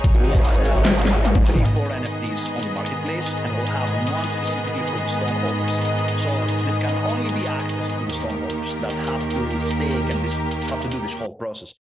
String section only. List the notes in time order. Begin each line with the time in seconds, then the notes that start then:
Already playing: D#4 G#4 C#5
1.65 G#2 D#3 B3 G#4 D#5
8.10 D#2 A#3 G4 A#4